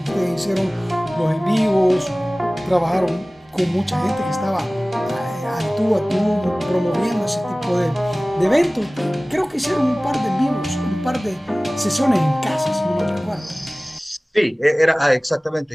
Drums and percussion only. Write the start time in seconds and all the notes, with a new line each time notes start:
0.06 ride
0.56 hi-hat pedal, ride
0.90 ride
1.07 ride
1.57 hi-hat pedal, ride
1.90 snare, ride
2.06 ride
2.57 hi-hat pedal, ride
3.08 ride
3.58 hi-hat pedal, ride
4.09 ride
4.59 hi-hat pedal, ride
4.92 ride
5.09 ride
5.60 hi-hat pedal, ride
6.11 snare, ride
6.44 kick
6.61 hi-hat pedal, ride
6.94 ride
7.12 ride
7.62 hi-hat pedal, ride
7.96 ride
8.13 ride
8.64 hi-hat pedal, ride
8.80 snare
8.96 snare, ride
9.14 ride
9.64 hi-hat pedal, ride
10.14 ride
10.64 hi-hat pedal, ride
11.15 ride
11.65 hi-hat pedal, ride
12.15 ride
12.49 snare
12.66 hi-hat pedal, ride
12.99 ride
13.17 ride
13.50 ride
13.67 hi-hat pedal, ride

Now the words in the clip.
Ustedes hicieron los en vivos, trabajaron con mucha gente que estaba eh, al tú a tú promoviendo ese tipo de, de eventos. Creo que hicieron un par de en vivos, un par de sesiones en casa, si no mal recuerdo. Sí, e- era ah, exactamente.